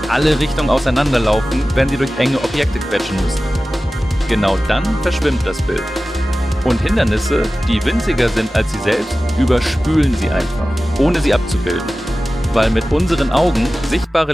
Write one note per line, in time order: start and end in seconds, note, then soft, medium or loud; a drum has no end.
0.00 0.94 A#3 medium
0.00 0.94 C#4 medium
0.00 0.94 F4 medium
0.00 0.94 G#4 medium
0.00 2.61 C6 medium
0.00 snare loud
0.00 ride medium
0.13 snare medium
0.22 1.44 F1 medium
0.22 snare medium
0.22 ride medium
0.27 snare medium
0.27 ride medium
0.32 snare loud
0.32 ride medium
0.41 ride medium
0.59 ride medium
0.77 snare loud
0.77 ride medium
0.87 kick medium
0.96 1.02 A#3 medium
0.96 1.02 C#4 medium
0.96 1.02 F4 medium
0.96 1.02 G#4 loud
0.96 snare loud
0.96 ride medium
1.06 snare loud
1.06 ride medium
1.14 snare loud
1.14 ride medium
1.24 snare medium
1.33 2.15 A#3 medium
1.33 2.15 C#4 medium
1.33 2.15 F4 medium
1.33 2.15 G#4 medium
1.33 ride medium
1.43 1.69 G#1 medium
1.51 snare loud
1.51 ride medium
1.61 ride soft
1.70 1.88 F1 loud
1.70 kick loud
1.70 ride medium
1.80 kick medium
1.89 ride medium
1.89 reverse cymbal medium
2.07 ride medium
2.17 2.23 A#3 medium
2.17 2.23 C#4 medium
2.17 2.23 F4 medium
2.17 2.23 G#4 loud
2.26 snare loud
2.26 ride medium
2.35 snare soft
2.44 snare loud
2.44 ride medium
2.54 snare loud
2.54 ride medium
2.63 2.79 C2 loud
2.63 14.04 C6 medium
2.63 kick loud
2.63 ride medium
2.81 3.90 C4 medium
2.81 3.90 D#4 medium
2.81 3.90 G4 medium
2.81 3.90 A#4 medium
2.81 ride medium
2.91 ride soft
3.00 snare loud
3.00 ride medium
3.09 snare medium
3.18 4.40 G1 loud
3.18 snare soft
3.18 ride medium
3.37 ride loud
3.55 kick loud
3.55 ride medium
3.65 ride soft
3.74 snare loud
3.74 ride medium
3.84 kick loud
3.92 3.98 C4 medium
3.92 3.98 D#4 medium
3.92 3.98 G4 medium
3.92 3.98 A#4 loud
3.92 ride medium
4.02 kick loud
4.11 kick loud
4.11 ride medium
4.21 snare medium
4.29 5.11 C4 medium
4.29 5.11 D#4 medium
4.29 5.11 G4 medium
4.29 5.11 A#4 loud
4.29 ride medium
4.39 4.65 A#1 loud
4.48 snare loud
4.48 ride medium
4.58 ride soft
4.66 5.02 G1 medium
4.85 ride medium
5.03 5.39 C2 loud
5.03 ride medium
5.13 5.19 C4 medium
5.13 5.19 D#4 medium
5.13 5.19 G4 medium
5.13 5.19 A#4 loud
5.22 snare loud
5.22 ride medium
5.32 snare medium
5.40 kick loud
5.40 ride medium
5.59 5.76 F1 loud
5.59 kick loud
5.59 ride medium
5.78 6.87 F4 medium
5.78 6.87 G#4 medium
5.78 6.87 C5 medium
5.78 6.87 D#5 loud
5.78 ride medium
5.87 ride soft
5.96 snare loud
5.96 ride medium
6.06 snare medium
6.14 7.37 C2 loud
6.14 snare soft
6.14 ride medium
6.33 ride medium
6.52 kick loud
6.52 ride medium
6.61 ride soft
6.70 snare loud
6.70 ride medium
6.80 kick loud
6.89 6.95 F4 medium
6.89 6.95 G#4 medium
6.89 6.95 C5 medium
6.89 6.95 D#5 loud
6.89 ride medium
6.98 kick loud
7.07 kick loud
7.07 ride medium
7.17 snare medium
7.26 8.08 F4 medium
7.26 8.07 G#4 medium
7.26 8.07 C5 medium
7.26 8.07 D#5 loud
7.26 ride medium
7.36 7.61 D#1 loud
7.44 snare loud
7.44 ride medium
7.54 ride soft
7.63 8.01 C2 medium
7.63 kick loud
7.63 ride medium
7.73 kick loud
7.81 ride medium
8.00 8.35 D#1 medium
8.00 ride medium
8.09 8.15 F4 medium
8.09 8.15 G#4 medium
8.09 8.15 C5 medium
8.09 8.15 D#5 medium
8.18 snare loud
8.18 ride medium
8.28 snare loud
8.28 ride medium
8.37 snare loud
8.37 ride medium
8.46 ride soft
8.55 8.72 G1 loud
8.55 kick loud
8.55 ride medium
8.74 9.83 G3 medium
8.74 9.83 A#3 medium
8.74 9.83 D4 medium
8.74 9.83 F4 medium
8.74 ride medium
8.83 ride soft
8.92 snare loud
8.92 ride medium
9.02 snare medium
9.11 10.33 D2 medium
9.11 snare soft
9.11 ride medium
9.29 ride medium
9.48 kick loud
9.48 ride medium
9.58 ride soft
9.66 snare loud
9.66 ride medium
9.76 kick loud
9.85 9.91 G3 medium
9.85 9.91 A#3 medium
9.85 9.91 D4 medium
9.85 9.91 F4 loud
9.85 ride medium
9.94 kick loud
10.03 kick loud
10.03 ride medium
10.13 snare medium
10.22 11.04 G3 medium
10.22 11.04 A#3 medium
10.22 11.04 D4 medium
10.22 11.04 F4 medium
10.22 ride medium
10.32 10.57 F1 loud
10.40 snare loud
10.40 ride medium
10.50 ride soft
10.59 10.95 D2 loud
10.77 ride medium
10.96 11.32 G1 medium
10.96 ride medium
11.06 11.11 G3 medium
11.06 11.11 A#3 medium
11.06 11.11 D4 medium
11.06 11.11 F4 loud
11.14 snare loud
11.14 ride medium
11.24 snare soft
11.33 kick loud
11.33 ride medium
11.51 11.68 A#1 loud
11.51 kick loud
11.51 ride medium
11.70 12.79 A#3 medium
11.70 12.79 C#4 medium
11.70 12.79 F4 medium
11.70 12.79 G#4 medium
11.70 ride medium
11.80 ride soft
11.88 snare loud
11.88 ride medium
11.98 snare medium
12.07 13.29 F1 loud
12.07 snare soft
12.07 ride medium
12.26 ride medium
12.44 kick loud
12.44 ride medium
12.54 ride soft
12.63 snare loud
12.63 ride medium
12.72 kick loud
12.81 12.87 A#3 medium
12.81 12.87 C#4 medium
12.81 12.87 F4 medium
12.81 12.87 G#4 loud
12.81 ride medium
12.91 kick loud
13.00 kick loud
13.00 ride medium
13.10 snare medium
13.18 14.00 A#3 medium
13.18 14.00 C#4 medium
13.18 14.00 F4 medium
13.18 14.00 G#4 loud
13.18 snare loud
13.18 ride medium
13.28 13.54 G#1 loud
13.37 snare loud
13.37 ride medium
13.47 ride soft
13.55 13.91 F1 loud
13.55 snare loud
13.55 ride medium
13.65 snare loud
13.65 ride medium
13.74 snare loud
13.74 ride medium
13.84 snare loud
13.84 ride medium
13.92 14.04 A#1 medium
13.92 snare soft
13.92 ride medium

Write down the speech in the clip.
alle Richtungen auseinanderlaufen, wenn sie durch enge Objekte quetschen müssen. Genau dann verschwimmt das Bild. Und Hindernisse, die winziger sind als sie selbst, überspülen sie einfach, ohne sie abzubilden. Weil mit unseren Augen sichtbare